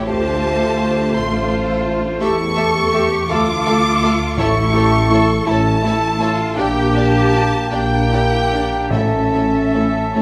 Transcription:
Already playing: G4
0.06 D2 A3 C4 F4 C5 A5
0.25 D4
0.41 F4
0.59 A4
0.78 F4
0.93 D4
1.12 A1 A3 C4 F4 C5 C6
1.31 D4
1.50 F4
1.65 A4
1.84 F4
2.00 D4
2.20 E2 A3 E4 G4 A4 E5 C#6
2.55 A3 G4 A4 E5
2.92 A3 G4 A4 E5
3.28 D2 A3 F4 A4 F5 D6
3.66 A3 F4 A4 F5
4.01 A3 F4 A4 F5
4.37 A1 A2 A3 E4 A4 C#5 C#6
4.41 A4
4.73 A3 E4 G4 C#5
4.77 A4
5.09 A3 E4 A4
5.14 A4 C#5
5.45 A1 A3 C#4 E4 A4 A5
5.50 A4 C#5
5.82 A3 E4 A4
5.86 A4 C#5
6.19 A3 E4 F4 A4 C#5
6.23 A4
6.56 A#1 A#3 D4 G4 D5 G5
6.60 G4
6.95 D4 G4 D5 A5
7.34 D4 G4 D5
7.70 A#1 A#3 D4 G4 D5 G5
8.11 D4 E4 G4 D5
8.50 D4 G4 D5
8.90 A1 A2 A3 C#4 A4 C#5 E5
8.94 A3 E4
9.34 A3 E4 A4 C#5
9.74 A3 E4 A4 C#5
10.14 A1 A3 E4 A4 C#5

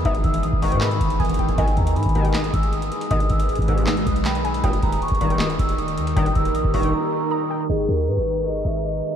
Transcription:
Already playing: D#3 E3 B3 G#4
0.05 E1 G#2 B2 D#3 E5 D#6, kick, closed hi-hat
0.15 closed hi-hat
0.24 E1 E6, kick, closed hi-hat
0.34 closed hi-hat
0.43 B1 D#6, closed hi-hat
0.53 E1, kick
0.62 G#2 B2 D#3 C#6, kick, open hi-hat
0.72 G#2, closed hi-hat
0.81 B5, snare, clap, closed hi-hat
0.91 closed hi-hat
1.01 E1, kick, closed hi-hat
1.10 closed hi-hat
1.20 E1 G#5 D#6, kick, closed hi-hat
1.25 closed hi-hat
1.29 kick, closed hi-hat
1.34 closed hi-hat
1.39 D#1 G5, kick, closed hi-hat
1.48 kick, closed hi-hat
1.58 G#1 D#2 B2 D#3 G#3 G#4 B4 D#5 G#5, kick, closed hi-hat
1.68 closed hi-hat
1.77 D#2 A#5, kick, closed hi-hat
1.87 closed hi-hat
1.96 G#2 B5, closed hi-hat
2.03 G#1, kick, closed hi-hat
2.09 closed hi-hat
2.15 D#2 B2 D#3, kick, closed hi-hat
2.25 closed hi-hat
2.34 D#6, snare, clap, closed hi-hat
2.44 closed hi-hat
2.54 G#1 E6, kick, closed hi-hat
2.63 closed hi-hat
2.72 D#6, closed hi-hat
2.82 closed hi-hat
2.92 closed hi-hat
3.01 closed hi-hat
3.11 G#1 D#2 B2 D#3 D#5 D#6, kick, closed hi-hat
3.20 closed hi-hat
3.30 G#1 E6, kick, closed hi-hat
3.40 closed hi-hat
3.49 D#6, closed hi-hat
3.56 G#1, kick, closed hi-hat
3.62 closed hi-hat
3.68 D#2 G#2 B2 E6, kick, closed hi-hat
3.78 closed hi-hat
3.87 snare, clap, closed hi-hat
3.97 closed hi-hat
4.06 B1 D#6, kick, closed hi-hat
4.16 closed hi-hat
4.25 G5 B5, snare, clap, closed hi-hat
4.35 closed hi-hat
4.45 G#5, closed hi-hat
4.54 closed hi-hat
4.64 D#1 D#2 G2 A#2 D#3 D#4 G4 A#4 G5 D#6, kick, closed hi-hat
4.73 closed hi-hat
4.83 D#1 A#5, kick, closed hi-hat
4.93 closed hi-hat
5.02 C#6, closed hi-hat
5.08 D#1, kick, closed hi-hat
5.15 closed hi-hat
5.21 G2 A#2 D#3, kick, closed hi-hat
5.30 closed hi-hat
5.39 D#6, snare, clap, closed hi-hat
5.50 closed hi-hat
5.59 D#1 E6, kick, closed hi-hat
5.69 closed hi-hat
5.78 D#6, closed hi-hat
5.88 closed hi-hat
5.98 D#2, closed hi-hat
6.07 closed hi-hat
6.16 D#1 G2 A#2 D#3 G5 D#6, kick, closed hi-hat
6.26 closed hi-hat
6.35 D#1 E6, kick, closed hi-hat
6.45 closed hi-hat
6.55 A#1 D#6, closed hi-hat
6.64 D#1, kick
6.74 G2 A#2 D#3 C#6, kick, open hi-hat
6.83 closed hi-hat
6.93 A#5
7.31 A#5 D#6
7.51 G5
7.70 G#1 D#3 G#3 G#4 B4 D#5 A#5
7.88 D#2 A#4
8.08 G#2 B4
8.17 G#1
8.46 D#5
8.65 G#1 E5
8.84 D#5

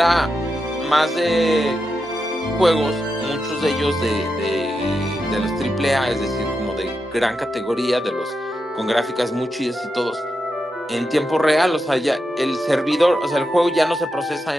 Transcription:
Already playing: G3
0.02 A#1 A#2 E3 A#3 C4 E4 C5 G5 A#5
0.14 C4
0.25 E4
0.34 G4
0.43 E4 D6
0.53 C4
0.64 A#3
0.76 C4
0.83 E4 E5 E6
0.94 G4
1.03 E4 D6
1.16 C4
1.22 A1 A2 F3 A3 C4 F4 F5 C6
1.36 C4
1.45 F4
1.54 A4
1.64 F4 A5
1.73 C4
1.83 A3 A#5
1.91 C4
2.02 F4 F5 D6
2.13 A4
2.22 F4
2.31 C4
2.42 A1 A2 A3 C4 E4 C5 E5 C6
2.62 E6
2.81 A3 E4 A4 C5 D5 F6
3.02 G6
3.20 A3 E4 A4 C5 F6
3.41 E6
3.59 F1 F2 A3 C4 D4 C5 D6
3.81 C6
4.00 A3 D4 A4 C5 D5 B5
4.21 C6
4.40 A3 D4 A4 C5 E5 B5
4.61 A5
4.80 G1 G2 G3 D4 G4 B4 D5 B5
5.00 D6
5.20 A1 A2 F3 A3 C4 F4 A4 C5 C6
5.40 A5
5.60 G1 G2 G3 D4 F4 G4 D5 B5
5.81 D6
6.01 C2 C3 G3 E4 C5 E5 C6
6.44 C4 E4 G4 E5
6.86 C4 E4 G4 E5
7.28 C3 G4 E5
7.69 D5
8.10 G4 C5
8.30 G4
8.51 C3 F#4 A4
9.72 B2 G4 F5
10.13 E5
10.52 G4 D5
10.72 F4 B4
10.92 C3 E4 C5
11.72 E3
12.11 D3 F4 D5
12.91 B2 F4 B5
13.31 C3 E4 A5
14.11 B2 E4 G5

